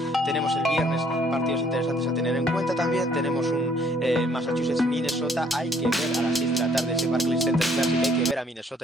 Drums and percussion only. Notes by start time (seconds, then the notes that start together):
5.09 closed hi-hat
5.30 closed hi-hat
5.51 closed hi-hat
5.72 closed hi-hat
5.93 snare, closed hi-hat
6.14 closed hi-hat
6.35 closed hi-hat
6.57 closed hi-hat
6.78 closed hi-hat
6.99 closed hi-hat
7.20 closed hi-hat
7.41 closed hi-hat
7.62 snare, closed hi-hat
7.83 closed hi-hat
8.04 closed hi-hat
8.26 closed hi-hat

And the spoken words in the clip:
Tenemos el viernes partidos interesantes a tener en cuenta también. Tenemos un eh, Massachusetts-Minnesota. Hay que ver a las 6 de la tarde ese Barclays Center Classic. Hay que ver a Minnesota.